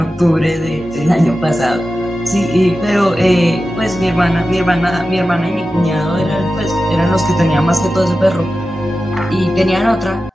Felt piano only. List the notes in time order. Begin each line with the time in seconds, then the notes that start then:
Already playing: G#2 F3 G#3 F4 C5
0.20 F4 C5
0.62 A#2
1.05 A#3
1.48 F4 C#5
1.91 F4 C#5
2.33 F3
2.76 F4 C#5
3.19 A#2
3.61 A#3
4.04 D#4 C#5
4.46 D#4 C#5
4.89 F#3
5.32 D#4 C#5
5.76 G#2
6.19 D#3
6.63 D#4 C5
7.06 D#4 C5
7.50 A#3
7.94 D#4 C5
8.38 G#2
8.84 G#3
9.29 F4 C5
9.72 F4 C5
10.17 C4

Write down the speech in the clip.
octubre del año pasado. Sí, pero eh, pues mi hermana, mi hermana, mi hermana y mi cuñado eran, pues, eran los que tenían más que todo ese perro. Y tenían otra